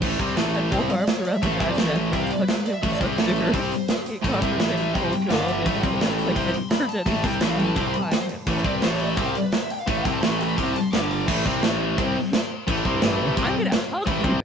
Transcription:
0.02 A1 A2 E3 A3, kick, crash
0.19 C2 C3 G3 C4, kick, open hi-hat
0.36 A1 A2 E3 A3, snare, open hi-hat
0.55 open hi-hat
0.72 C2 C3 G3 C4, kick, open hi-hat
0.81 E5
0.89 F5, open hi-hat
0.99 D5
1.07 C5, snare, open hi-hat
1.17 C#5
1.25 D5, open hi-hat
1.35 E5
1.42 A1 A2 E3 A3 E5, kick, open hi-hat
1.52 F5
1.60 C2 C3 G3 C4 E5, kick, open hi-hat
1.69 D5
1.78 A1 A2 E3 A3 C5, snare, open hi-hat
1.88 A4
1.96 open hi-hat
2.12 C2 C3 G3 C4 E5, kick, open hi-hat
2.22 F5
2.30 D5, open hi-hat
2.39 B4
2.47 C5, snare, open hi-hat
2.56 B4
2.65 D5, open hi-hat
2.74 E5
2.83 A1 A2 E3 A3 E5, kick, open hi-hat
2.92 D5
3.00 C2 C3 G3 C4 B4, kick, open hi-hat
3.10 G#4
3.18 A1 A2 E3 A3 A4, snare, open hi-hat
3.36 open hi-hat
3.44 B4
3.52 C2 C3 G3 C4 C5, kick, open hi-hat
3.72 open hi-hat
3.88 snare, open hi-hat
4.06 open hi-hat
4.23 A1 A2 E3 A3, kick, open hi-hat
4.41 C2 C3 G3 C4 E5, kick, open hi-hat
4.58 A1 A2 E3 A3, snare, open hi-hat
4.78 open hi-hat
4.94 C2 C3 G3 C4 G5, kick, open hi-hat
5.13 open hi-hat
5.29 G1 G2 D3 G3 F5, snare, open hi-hat
5.48 E5, open hi-hat
5.64 A1 A2 E3 A3, kick, open hi-hat
5.81 C2 C3 G3 C4 G5, kick, open hi-hat
6.00 A1 A2 E3 A3, snare, open hi-hat
6.19 open hi-hat
6.34 C2 C3 G3 C4 C6, kick, open hi-hat
6.54 open hi-hat
6.70 B5, snare, open hi-hat
6.89 A5, open hi-hat
7.06 A1 A2 E3 A3, kick, open hi-hat
7.24 C2 C3 G3 C4, kick, open hi-hat
7.41 A1 A2 E3 A3 E5, snare, open hi-hat
7.50 F5
7.58 G5, open hi-hat
7.67 A5
7.76 C2 C3 G3 C4 C6, kick, open hi-hat
7.81 D6
7.88 C6
7.93 B5, open hi-hat
8.02 A5
8.11 G5, snare, open hi-hat
8.20 C5
8.29 open hi-hat
8.47 A1 A2 E3 A3, kick, open hi-hat
8.64 C2 C3 G3 C4 D5, kick, open hi-hat
8.73 B4
8.82 A1 A2 E3 A3 C5, snare, open hi-hat
8.91 C#5
9.00 D5, open hi-hat
9.09 E5
9.17 C2 C3 G3 C4 E5, kick, open hi-hat
9.26 F5
9.35 D5, open hi-hat
9.44 B4
9.52 C5, snare, open hi-hat
9.62 E5
9.70 G5, open hi-hat
9.80 F5
9.87 A1 A2 E3 A3 E5, kick, open hi-hat
9.97 F5
10.05 C2 C3 G3 C4 G5, kick, open hi-hat
10.13 A5
10.21 A1 A2 E3 A3 C6, snare, open hi-hat
10.31 B5
10.39 G5, open hi-hat
10.47 B5
10.57 C2 C3 G3 C4 C6, kick, open hi-hat
10.65 E5
10.74 A5, open hi-hat
10.81 C6
10.92 G1 G2 D3 G3 D6, snare, open hi-hat
11.11 open hi-hat
11.27 A1 A2 E3 A3, kick, crash
11.45 C2 C3 G3 C4, kick
11.63 A1 A2 E3 A3, snare, crash
11.98 C2 C3 G3 C4, kick, crash
12.33 snare, crash
12.67 A1 A2 E3 A3, kick, crash
12.85 C2 C3 G3 C4, kick
13.02 A1 A2 E3 A3, snare, crash
13.37 C2 C3 G3 C4, kick, crash
13.72 snare, crash
14.06 A1 A2 E3 A3, kick, crash
14.23 C2 C3 G3 C4, kick

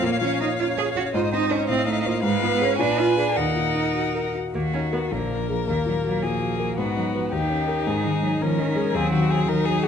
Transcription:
Already playing: F5
0.02 A#2 A#3 C#5
0.21 F3 C#4
0.40 A#3 D#4
0.59 C#4 F4
0.77 G#4 C#5
0.96 C#4 F#4
1.14 G#2 F4 C5 D#5
1.33 C4 D#4
1.50 C#4 D#4 C5
1.68 A2 C4 D#5 F5
1.87 A3 D#4
2.06 A#3 F4 C5
2.23 G#2 G#3 B4 F5
2.42 B3 F4
2.60 C#4 G#4 B4
2.78 A#2 D4 B4 G#5
2.98 F4
3.17 D4 G#4 B4
3.36 D#2 D#4 A#4 F#5
3.56 A#2
3.75 D#4
3.95 F#4
4.15 A#4
4.35 F#4
4.54 D#2 D#3 A#3 F#4
4.74 C#4 D#4
4.92 B3 F#4 A#4
5.11 A#1 D3 A#3 A#4
5.30 F3 D4
5.49 F3 G#4 A#4
5.67 D#2 D#3 A#3
5.86 A#2 F#3
6.04 F#3 F#4
6.22 A#2 F3 G#4
6.42 F#4
6.60 A#4
6.77 G#2 D#3 B3 F#4
6.96 F#3 D#4
7.14 F3 F#4 B4
7.32 D#2 D#3 D#4 G4
7.50 C#4
7.67 G4 A#4
7.87 G#2 D#3 G#4
8.03 D#3 G#3
8.22 F#3 D#4
8.41 D#3 F3 C#4 A#4
8.58 D#3 D#4
8.75 G#3 G#4
8.93 D#2 F#3 C4 G#4
9.11 D#3 F#4
9.29 F#4 G#4
9.46 D#3 D#4 A#4
9.65 F#4 G#4
9.83 F#4 G#4

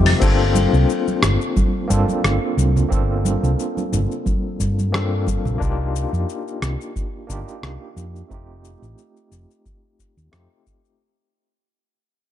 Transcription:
Already playing: F2 D#3 G3 A3 C4 D#4 F4 G4
0.06 open hi-hat, low conga, claves, shaker
0.18 G1 A#3 C4 D4, kick, crash, shaker
0.23 F4 A4
0.55 high conga, shaker
0.73 C2, shaker
0.90 shaker
1.08 high conga, shaker
1.22 G1, cross-stick, low conga, shaker
1.41 shaker
1.57 kick, high conga, shaker
1.87 G2 A#3 C4 D4, kick, shaker
1.92 F4 A4
2.08 high conga, shaker
2.24 G1, cross-stick, shaker
2.57 C2, high conga, shaker
2.76 low conga, shaker
2.89 G1 A#3 C4 D4, kick, shaker
2.93 F4 A4
3.25 high conga, shaker
3.43 C2, shaker
3.59 shaker
3.77 high conga, shaker
3.92 G1, low conga, shaker
4.11 shaker
4.26 kick, high conga, shaker
4.60 G2, kick, shaker
4.79 high conga, shaker
4.92 A#3 C4 D4 F4 A4, cross-stick, shaker
5.27 kick, high conga, shaker
5.45 A#1, low conga, shaker
5.58 C2 A#3 D4 D#4, kick, shaker
5.63 F4 G4
5.96 shaker
6.13 F2, shaker
6.29 shaker
6.48 shaker
6.62 C2, cross-stick, shaker
6.81 shaker
6.96 kick, shaker
7.27 G1 A#3 D4 D#4, kick, shaker
7.31 F4 G4
7.48 shaker
7.63 C2, cross-stick, shaker
7.96 F2, shaker
8.16 shaker
8.28 F1 A3 C4 D#4, kick, shaker
8.32 F4 G4
8.65 shaker
8.82 A1, shaker
8.98 shaker
9.17 shaker
9.31 F1, shaker
9.51 shaker
9.66 kick, shaker
9.99 kick, shaker
10.17 D#2, shaker
10.32 F2 A3 C4 D#4 F4 G4, cross-stick, shaker
10.67 kick, shaker
10.85 shaker

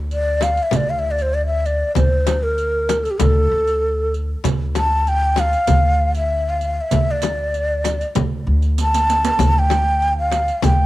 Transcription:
Already playing: D2
0.11 D5, riq
0.41 F5, riq, darbuka tek, frame drum
0.57 riq
0.63 E5
0.71 D2, riq, frame drum, darbuka dum
0.76 D5
0.90 F5
0.99 E5
1.11 D5
1.18 C5, riq
1.34 D5
1.46 E5
1.66 D5, riq, darbuka ka
1.95 D2 C5, riq, frame drum, darbuka dum
2.27 riq, darbuka tek, frame drum
2.43 A#4
2.58 riq
2.89 riq, darbuka tek, frame drum
3.04 A4, riq
3.11 G4
3.18 D2 A4, riq, frame drum, darbuka dum
3.52 D2
3.67 riq
4.14 riq, darbuka ka
4.44 D2, riq, frame drum, darbuka dum
4.75 A5, riq, darbuka tek, frame drum
5.07 G5, riq
5.36 F5, riq, darbuka tek, frame drum
5.53 riq
5.67 D2, riq, frame drum, darbuka dum
6.15 E5, riq
6.50 F5
6.61 riq, darbuka ka
6.81 E5
6.91 D2, riq, darbuka dum, frame drum
7.11 D5
7.22 riq, darbuka tek, frame drum
7.54 riq, darbuka ka
7.84 riq, darbuka tek, frame drum
8.01 riq
8.15 D2, riq, darbuka dum, frame drum
8.47 D2
8.62 riq, darbuka ka
8.78 riq, darbuka ka
8.82 A5
8.94 riq
9.10 riq
9.25 riq
9.39 D2, riq, frame drum, darbuka dum
9.59 G5
9.70 riq, darbuka tek, frame drum
10.02 riq
10.19 F5
10.32 riq, darbuka tek, frame drum
10.48 riq
10.62 D2 G5, riq, frame drum, darbuka dum

